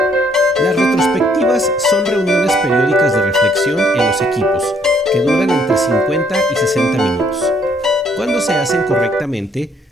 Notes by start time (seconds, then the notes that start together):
Already playing: F#4 D5
0.12 C5
0.34 C5 D5 C6
0.56 A4 C5 E5
0.77 C4 C5 E5 D6
0.98 A4 C5 F#5 A5
1.20 E4 C5 E5
1.41 F#4 C5 D5
1.62 C5
1.83 B4 D5 B5
2.05 G4 B4 E5
2.27 D4 B4 E5 D6
2.48 B4 F#5 G5
2.69 F#4 B4 E5
2.91 G4 B4 D5
3.12 B4 D5
3.33 B4 D5 B5
3.55 G4 B4 E5
3.77 D4 B4 E5 D6
3.98 B4 F#5 G5
4.20 F#4 B4 E5
4.41 G4 B4 D5
4.62 B4 D5
4.84 C5 D5 C6
5.05 A4 C5 E5
5.27 C4 C5 E5 D6
5.47 A4 C5 F#5 A5
5.69 E4 C5 E5
5.90 F#4 C5 D5
6.12 C5
6.34 C5 D5 C6
6.54 A4 C5 E5
6.75 C4 C5 E5 D6
6.97 A4 C5 F#5 A5
7.19 E4 C5 E5
7.41 F#4 C5 D5
7.62 C5
7.84 B4 D5 B5
8.05 G4 B4 E5
8.27 D4 B4 E5 D6
8.47 B4 F#5 G5
8.69 F#4 B4 E5
8.90 G4 B4 D5
9.12 B4 D5